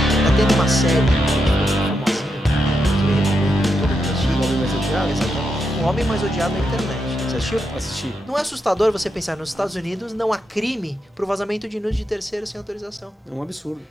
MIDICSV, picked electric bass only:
0, 0, Header, 1, 2, 480
1, 0, Start_track
1, 0, Key_signature, -1, "minor"
1, 0, Tempo, 788436
1, 1736, Time_signature, 4, 2, 24, 8
1, 8032, End_track
2, 0, Start_track
2, 0, Title_t, "Picked electric bass"
2, 0, Program_c, 0, 34
2, 0, Note_on_c, 0, 26, 95
2, 152, Note_off_c, 0, 26, 0
2, 175, Note_on_c, 0, 36, 99
2, 631, Note_off_c, 0, 36, 0
2, 655, Note_on_c, 0, 26, 88
2, 879, Note_off_c, 0, 26, 0
2, 894, Note_on_c, 0, 31, 86
2, 1118, Note_off_c, 0, 31, 0
2, 1493, Note_on_c, 0, 26, 87
2, 1718, Note_off_c, 0, 26, 0
2, 1735, Note_on_c, 0, 31, 95
2, 2311, Note_off_c, 0, 31, 0
2, 2336, Note_on_c, 0, 29, 94
2, 2560, Note_off_c, 0, 29, 0
2, 2573, Note_on_c, 0, 36, 90
2, 2798, Note_off_c, 0, 36, 0
2, 2820, Note_on_c, 0, 31, 89
2, 3154, Note_off_c, 0, 31, 0
2, 3178, Note_on_c, 0, 26, 92
2, 3514, Note_off_c, 0, 26, 0
2, 3537, Note_on_c, 0, 26, 80
2, 3649, Note_off_c, 0, 26, 0
2, 3657, Note_on_c, 0, 26, 92
2, 3993, Note_off_c, 0, 26, 0
2, 4014, Note_on_c, 0, 36, 96
2, 4472, Note_off_c, 0, 36, 0
2, 4497, Note_on_c, 0, 26, 87
2, 4721, Note_off_c, 0, 26, 0
2, 4738, Note_on_c, 0, 31, 93
2, 4962, Note_off_c, 0, 31, 0
2, 5338, Note_on_c, 0, 26, 95
2, 5562, Note_off_c, 0, 26, 0
2, 5576, Note_on_c, 0, 29, 97
2, 5801, Note_off_c, 0, 29, 0
2, 5819, Note_on_c, 0, 36, 85
2, 5931, Note_off_c, 0, 36, 0
2, 5940, Note_on_c, 0, 26, 95
2, 6049, Note_off_c, 0, 26, 0
2, 6053, Note_on_c, 0, 29, 91
2, 6168, Note_off_c, 0, 29, 0
2, 6179, Note_on_c, 0, 26, 98
2, 6291, Note_off_c, 0, 26, 0
2, 6296, Note_on_c, 0, 31, 83
2, 6521, Note_off_c, 0, 31, 0
2, 6539, Note_on_c, 0, 34, 85
2, 6995, Note_off_c, 0, 34, 0
2, 7013, Note_on_c, 0, 26, 91
2, 7239, Note_off_c, 0, 26, 0
2, 7255, Note_on_c, 0, 29, 91
2, 7480, Note_off_c, 0, 29, 0
2, 8032, End_track
0, 0, End_of_file